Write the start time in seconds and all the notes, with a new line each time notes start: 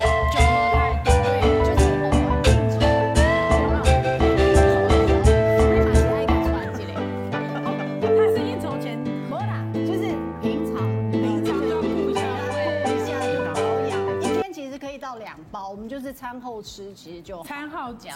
0.00 A4 C5 E5 F5 C6
0.05 bombo rim, bombo low, shaker
0.20 C5 F5, bombo low
0.35 A4 C5 F5 C6
0.39 F5, bombo low, shaker
0.71 A4 C5 F5, bombo rim, bombo low
0.89 C5 F5, bombo low
1.06 G2 G4 B4 D5 G5 B5, bombo low, shaker
1.23 B4 G5
1.41 G3 B3 D4 A4 B4 D5 F5 G5 B5, bombo rim, bombo low
1.49 E5
1.60 B4 D5 B5, bombo low
1.76 D3 G4 B4 D5 G5 B5, bombo low, shaker
2.12 G3 B3 D4 B4 D5 G5 B5, bombo rim, bombo low, shaker
2.29 B4 D5 B5, bombo low
2.44 A2 E4 A4 C5 E5 A5, bombo low, shaker
2.48 A5
2.80 A3 C4 E4 A4 D5 E5 A5, bombo rim, bombo low
3.00 E4 A4 A5
3.15 E2 E4 A4 C5 E5 A5 C6, bombo low, shaker
3.49 A3 C4 E4 A4 E5 A5, bombo rim, bombo low, shaker
3.68 E4 A4 A5, bombo low
3.84 C3 E4 G4 C5 E5 G5, bombo low, shaker
4.03 C5 G5
4.19 G3 C4 E4 A4 C5 E5 G5, bombo rim, bombo low
4.37 G4 C5 D5 G5, bombo low
4.41 E4
4.54 G2 E4 G4 C5 E5 G5, bombo low, shaker
4.89 G3 C4 E4 A4 C5 E5 G5, bombo rim, bombo low, shaker
5.07 E4 G4 C5 D5 G5, bombo low
5.24 A2 E4 A4 C5 E5 A5, bombo low, shaker
5.57 A3 C4 E4 C5 E5, bombo rim, bombo low, shaker
5.61 A5
5.76 E4 C5 A5, bombo low
5.93 E2 E4 A4 C5 E5 A5, bombo low, shaker
6.27 A3 C4 E4 C5 E5 A5, bombo rim, bombo low
6.45 E4 C5 A5, bombo low
6.62 G2
6.96 G3 B3 D4 B4
7.00 G4
7.32 D3 B4 D5
7.41 D5
7.49 D5
7.55 D5
7.63 G3 B3 D4 D5
7.71 D5
7.79 D5
7.87 D5
8.02 G2 A4 D5
8.35 G3 B3 D4 G4 B4
8.71 D3
9.05 G3 B3 D4
9.40 A2
9.74 A3 C4 E4
10.09 E2
10.43 A3 C4 E4
10.78 A2
11.13 A3 C4 E4
11.46 E2 A4
11.53 G4
11.61 A4
11.81 A3 C4 E4 G4
11.88 A4
11.96 G4
12.15 G2 G4 B4 D5 G5 B5, shaker
12.35 B4
12.49 B4 D5 G5 B5, shaker
12.67 B4 D5 B5
12.84 G3 B3 D4 G4 A4 B4 D5 G5 B5, shaker
13.06 B4
13.20 B4 D5 G5 B5, shaker
13.39 B4 D5 B5
13.55 G2 G4 A4 B4 D5 G5 B5, shaker
13.90 G4 B4 D5 G5 B5, shaker
14.08 B4 D5 B5
14.23 G3 B3 D4 G4 A4 B4 D5 G5 B5, shaker